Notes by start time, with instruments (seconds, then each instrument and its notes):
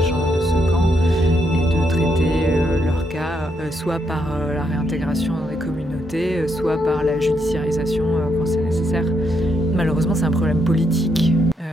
Already playing: synth drone A1 E2, ambient pad A4
3.08 synth drone A1 E2, analog synth pad E3
3.71 analog synth pad A3
3.98 analog synth pad C4
5.31 analog synth pad A4